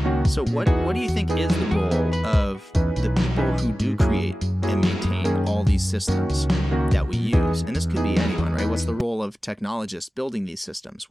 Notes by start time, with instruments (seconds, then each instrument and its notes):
Already playing: fretless electric bass C#2
0.04 electric grand piano D#3 A#3 C#4 F#4
0.25 kick, closed hi-hat, tambourine
0.46 fretless electric bass A#2, closed hi-hat, tambourine
0.66 fretless electric bass E2, electric grand piano E3 B3 D#4 G#4, lead electric guitar F#4, kick, closed hi-hat, tambourine
1.08 fretless electric bass E2, closed hi-hat, tambourine
1.29 electric grand piano E3 B3 D#4 G#4, closed hi-hat, tambourine
1.50 snare, closed hi-hat, tambourine
1.71 fretless electric bass E2, lead electric guitar G#4, closed hi-hat
1.91 electric grand piano E3 B3 D#4 B4, closed hi-hat, tambourine
2.13 lead electric guitar B4, closed hi-hat, tambourine
2.33 kick, closed hi-hat, tambourine
2.74 fretless electric bass E2, electric grand piano E3 C#4 D#4 B4, kick, closed hi-hat, tambourine
2.96 fretless electric bass B1, closed hi-hat, tambourine
3.17 snare, closed hi-hat, tambourine
3.37 electric grand piano E3 C#4 D#4 B4
3.58 closed hi-hat, tambourine
3.80 fretless electric bass G#2, closed hi-hat, tambourine
3.99 fretless electric bass F#2, electric grand piano F#3 A#3 E4 G#4, kick, closed hi-hat, tambourine
4.41 fretless electric bass F#2, closed hi-hat, tambourine
4.62 electric grand piano F#3 A#3 E4 G#4, closed hi-hat, tambourine
4.83 snare, closed hi-hat, tambourine
5.05 fretless electric bass F#2, closed hi-hat
5.24 electric grand piano D#3 A#3 C#4 G#4, closed hi-hat, tambourine
5.46 closed hi-hat, tambourine
5.67 kick, closed hi-hat, tambourine
6.07 fretless electric bass F#2, electric grand piano D#3 A#3 C#4 F#4, closed hi-hat, tambourine
6.30 fretless electric bass C#2, closed hi-hat, tambourine
6.50 snare, closed hi-hat, tambourine
6.71 electric grand piano D#3 A#3 C#4 F#4
6.91 kick, closed hi-hat, tambourine
7.13 fretless electric bass A#2, closed hi-hat, tambourine
7.33 fretless electric bass E2, electric grand piano E3 B3 D#4 G#4, kick, closed hi-hat, tambourine
7.75 fretless electric bass E2, closed hi-hat, tambourine
7.96 electric grand piano E3 B3 D#4 G#4, closed hi-hat, tambourine
8.17 snare, closed hi-hat, tambourine
8.38 fretless electric bass E2, closed hi-hat
8.57 electric grand piano E3 B3 D#4 B4, closed hi-hat, tambourine
8.80 closed hi-hat, tambourine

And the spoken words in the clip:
So, what what do you think is the role of the people who do create and maintain all these systems that we use. And this could be anyone, right? What's the role of technologists building these systems?